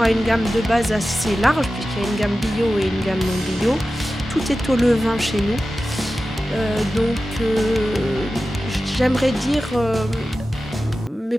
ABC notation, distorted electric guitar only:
X:1
M:4/4
L:1/8
Q:1/4=152
K:D
V:1 name="Distorted electric guitar" clef=bass
[E,,B,,E,] [E,,B,,E,] [E,,B,,E,] [E,,B,,E,] [E,,B,,E,] [E,,B,,E,] [E,,B,,E,] [E,,B,,E,] | [B,,F,B,] [B,,F,B,] [B,,F,B,] [B,,F,B,] [D,,A,,D,] [D,,A,,D,] [D,,A,,D,] [D,,A,,D,] | [K:Glyd] [D,,A,,D,] [D,,A,,D,] [D,,A,,D,] [D,,A,,D,] [D,,A,,D,] [D,,A,,D,] [D,,A,,D,] [D,,A,,D,] | [D,,A,,D,] [D,,A,,D,] [D,,A,,D,] [D,,A,,D,] [D,,A,,D,] [D,,A,,D,] [D,,A,,D,] [D,,A,,D,] |
[G,,D,G,] [G,,D,G,] [G,,D,G,] [G,,D,G,] [G,,D,G,] [G,,D,G,] [G,,D,G,] [G,,D,G,] | [G,,D,G,] [G,,D,G,] [G,,D,G,] [G,,D,G,] [G,,D,G,] [G,,D,G,] [G,,D,G,] [G,,D,G,] | [D,,A,,D,] [D,,A,,] [D,,A,,] [D,,A,,D,] [D,,A,,] [D,,A,,D,] [D,,A,,] [D,,A,,] |]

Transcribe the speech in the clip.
à une gamme de base assez large, puisqu'il y a une gamme bio et une gamme non bio. Tout est au levain chez nous. Euh, donc, euh, j'aimerais dire, euh, mes